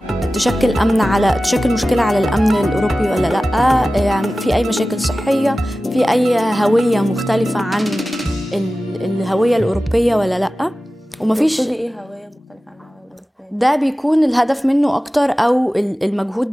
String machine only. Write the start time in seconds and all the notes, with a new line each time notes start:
Already playing: F#3 E4 G#4 B4
1.83 C#3 B3 D#4 F#4
3.97 A#2 G#3 C4 D#4
5.85 C3 F3 A#3 D4
8.26 A#2 A#3 D4 F4